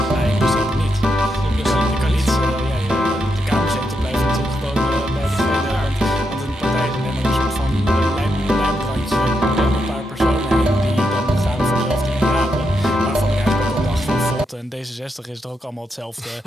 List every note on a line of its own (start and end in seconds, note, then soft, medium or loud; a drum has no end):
0.10 0.23 C2 medium
0.10 cowbell medium
0.10 high conga soft
0.10 low conga medium
0.10 long guiro medium
0.26 0.38 G2 loud
0.26 high conga medium
0.41 0.66 A1 medium
0.41 0.63 E4 medium
0.41 0.63 G4 medium
0.41 0.63 C5 medium
0.41 high conga medium
0.41 low conga medium
0.41 short guiro medium
0.56 short guiro medium
0.72 1.22 G1 loud
0.72 high conga soft
0.72 high timbale medium
0.72 long guiro medium
1.03 1.25 D4 medium
1.03 1.25 G4 medium
1.03 1.26 B4 medium
1.03 high conga medium
1.03 high timbale medium
1.03 short guiro medium
1.19 high timbale medium
1.19 short guiro medium
1.34 1.47 G1 medium
1.34 high conga soft
1.34 high timbale medium
1.34 long guiro medium
1.50 1.63 D2 medium
1.50 high conga medium
1.65 1.90 B1 medium
1.65 1.87 D4 medium
1.65 1.87 G4 medium
1.65 1.87 B4 medium
1.65 high conga medium
1.65 high timbale medium
1.65 low timbale medium
1.65 short guiro medium
1.81 high conga medium
1.81 high timbale medium
1.81 short guiro medium
1.96 2.46 C2 loud
1.96 high timbale medium
1.96 long guiro medium
2.27 2.49 E4 medium
2.27 2.50 G4 medium
2.27 2.50 C5 medium
2.27 high conga medium
2.27 high timbale medium
2.27 short guiro medium
2.43 high timbale medium
2.43 short guiro medium
2.59 2.71 C2 medium
2.59 high conga soft
2.59 high timbale medium
2.59 long guiro medium
2.75 2.87 G2 medium
2.89 3.14 E2 medium
2.89 3.12 E4 medium
2.89 3.12 G4 medium
2.89 3.12 C5 medium
2.89 high conga medium
2.89 high timbale medium
2.89 low timbale medium
2.89 short guiro medium
3.05 high conga medium
3.05 high timbale medium
3.05 short guiro medium
3.21 3.70 G1 medium
3.21 high conga soft
3.21 high timbale medium
3.21 long guiro medium
3.51 3.74 D4 medium
3.51 3.74 G4 medium
3.51 3.74 B4 medium
3.51 high conga medium
3.51 high timbale medium
3.51 short guiro medium
3.67 high timbale medium
3.67 short guiro medium
3.82 3.95 G1 medium
3.82 high conga soft
3.82 high timbale medium
3.82 long guiro medium
3.98 4.11 D2 medium
3.98 high conga medium
4.14 4.39 B1 medium
4.14 4.36 D4 medium
4.14 4.36 G4 medium
4.14 4.36 B4 medium
4.14 high conga medium
4.14 high timbale medium
4.14 low timbale medium
4.14 short guiro medium
4.29 high conga medium
4.29 high timbale medium
4.29 short guiro medium
4.45 4.95 C2 loud
4.45 high conga soft
4.45 high timbale medium
4.45 long guiro medium
4.76 4.98 E4 medium
4.76 4.98 G4 medium
4.76 4.99 C5 medium
4.76 high conga medium
4.76 high timbale medium
4.76 short guiro medium
4.92 high timbale medium
4.92 short guiro medium
5.07 5.20 C2 medium
5.07 high conga soft
5.07 high timbale medium
5.07 long guiro medium
5.23 5.36 G2 loud
5.23 5.38 E5 medium
5.38 5.63 E2 medium
5.38 5.60 E4 medium
5.38 5.61 G4 medium
5.38 5.61 C5 medium
5.38 5.68 G5 medium
5.38 high conga medium
5.38 high timbale medium
5.38 low timbale medium
5.38 short guiro medium
5.54 high timbale medium
5.54 short guiro medium
5.70 6.19 G1 medium
5.70 high conga soft
5.70 high timbale medium
5.70 long guiro medium
6.01 6.22 D4 medium
6.01 6.23 G4 medium
6.01 6.23 B4 medium
6.01 high conga medium
6.01 high timbale medium
6.01 short guiro medium
6.16 high timbale medium
6.16 short guiro medium
6.32 6.44 G1 medium
6.32 high conga soft
6.32 high timbale medium
6.32 long guiro medium
6.47 6.60 D2 medium
6.63 6.88 B1 medium
6.63 6.85 D4 medium
6.63 6.85 G4 medium
6.63 6.85 B4 medium
6.63 high conga medium
6.63 high timbale medium
6.63 low timbale medium
6.63 short guiro medium
6.78 high timbale medium
6.78 short guiro medium
6.94 7.44 C2 loud
6.94 high conga soft
6.94 high timbale medium
6.94 long guiro medium
7.25 7.47 E4 medium
7.25 7.47 G4 medium
7.25 7.47 C5 medium
7.25 high conga medium
7.25 high timbale medium
7.25 short guiro medium
7.40 high timbale medium
7.40 short guiro medium
7.55 7.69 C2 medium
7.55 high conga soft
7.55 high timbale medium
7.55 long guiro medium
7.72 7.84 G2 medium
7.72 high conga medium
7.87 8.12 E2 loud
7.87 8.09 E4 medium
7.87 8.09 G4 medium
7.87 8.09 C5 medium
7.87 high conga medium
7.87 high timbale medium
7.87 low timbale medium
7.87 short guiro medium
8.02 high conga medium
8.02 high timbale medium
8.02 short guiro medium
8.18 8.68 G1 loud
8.18 high conga soft
8.18 high timbale medium
8.18 long guiro medium
8.49 8.71 D4 medium
8.49 8.71 G4 medium
8.49 8.71 B4 medium
8.49 high conga medium
8.49 high timbale medium
8.49 short guiro medium
8.64 high timbale medium
8.64 short guiro medium
8.80 8.93 G1 medium
8.80 high conga soft
8.80 high timbale medium
8.80 long guiro medium
8.96 9.08 D2 medium
8.96 high conga medium
9.11 9.36 B1 medium
9.11 9.33 D4 medium
9.11 9.33 G4 medium
9.11 9.33 B4 medium
9.11 high conga medium
9.11 high timbale medium
9.11 low timbale medium
9.11 short guiro medium
9.26 high conga medium
9.26 high timbale medium
9.26 short guiro medium
9.42 9.54 C2 medium
9.42 9.52 E4 medium
9.42 9.52 G4 medium
9.42 9.52 C5 medium
9.42 high conga medium
9.42 high timbale medium
9.42 long guiro loud
9.57 9.69 C2 medium
9.57 9.68 E4 medium
9.57 9.68 G4 medium
9.57 9.68 C5 medium
9.57 high conga medium
9.57 high timbale medium
9.57 long guiro medium
10.20 10.32 C2 medium
10.20 10.30 E4 medium
10.20 10.30 G4 medium
10.20 10.30 C5 medium
10.20 high conga medium
10.20 high timbale loud
10.20 long guiro medium
10.51 10.63 C2 medium
10.51 10.61 E4 medium
10.51 10.61 G4 medium
10.51 10.61 C5 medium
10.51 high conga medium
10.51 high timbale medium
10.51 long guiro medium
10.66 11.16 G2 medium
10.66 cowbell loud
10.66 high conga soft
10.66 long guiro medium
10.98 11.20 D4 medium
10.98 11.20 G4 medium
10.98 11.20 B4 medium
10.98 high conga medium
10.98 short guiro medium
11.13 short guiro medium
11.28 11.41 G2 loud
11.28 cowbell medium
11.28 high conga soft
11.28 low conga medium
11.28 long guiro medium
11.44 11.57 D2 medium
11.59 11.85 B2 medium
11.59 11.81 D4 medium
11.59 11.82 G4 medium
11.59 11.82 B4 medium
11.59 high conga medium
11.59 low timbale medium
11.59 short guiro medium
11.75 high conga medium
11.75 short guiro medium
11.90 12.40 C2 loud
11.90 cowbell loud
11.90 high conga soft
11.90 long guiro medium
12.22 12.44 E4 medium
12.22 12.44 G4 medium
12.22 12.44 C5 medium
12.22 high conga loud
12.22 short guiro medium
12.37 short guiro medium
12.53 12.65 C2 medium
12.53 cowbell medium
12.53 high conga soft
12.53 low conga medium
12.53 long guiro medium
12.69 12.81 G2 medium
12.84 13.09 E2 medium
12.84 13.06 E4 medium
12.84 13.06 G4 medium
12.84 13.06 C5 medium
12.84 high conga medium
12.84 low timbale medium
12.84 short guiro medium
13.00 high conga medium
13.00 short guiro medium
13.15 13.65 G1 loud
13.15 cowbell loud
13.15 high conga soft
13.15 long guiro medium
13.46 13.68 D4 medium
13.46 13.68 G4 medium
13.46 13.68 B4 medium
13.46 high conga medium
13.46 short guiro medium
13.62 short guiro medium
13.77 13.90 G1 medium
13.77 cowbell medium
13.77 high conga soft
13.77 low conga medium
13.77 long guiro medium
13.93 14.05 D2 loud
14.08 14.33 B1 medium
14.08 14.30 D4 medium
14.08 14.30 G4 medium
14.08 14.30 B4 medium
14.08 high conga medium
14.08 low timbale medium
14.08 short guiro medium
14.24 short guiro medium
14.39 14.44 C2 medium
14.39 cowbell medium
14.39 high conga soft
14.39 low conga medium
14.39 long guiro medium